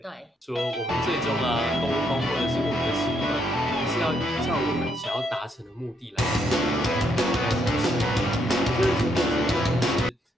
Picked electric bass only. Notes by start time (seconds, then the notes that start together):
0.90 E1
1.06 F#1
1.24 A1
1.41 E1
1.56 E2
1.74 E1
1.90 G1
2.07 E1
2.22 B1
2.40 E1
2.55 E1
2.72 E1
2.88 G1
3.05 E1
3.22 D2
3.38 G1
3.54 E1
3.70 F#1
3.86 A1
4.03 E1
4.20 E2
4.37 E1
4.54 G1
4.70 E1
6.18 E1
6.35 E1
6.53 D2
6.85 E2
7.01 E1
7.18 F#1
7.35 B1
7.51 E1
7.67 D2
7.84 E1
8.00 B1
8.17 G1
8.34 E1
8.50 F#1
8.66 E1
8.83 E1
9.00 E1
9.17 D2
9.49 E2
9.66 E1
9.82 F#1
9.98 B1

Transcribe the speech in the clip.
嗯，对。说我们最终啊，沟通或者是我们的行动，还是要依照我们想要达成的目的来决定我们该怎么行动？嗯、我觉得今天姿妤的故事，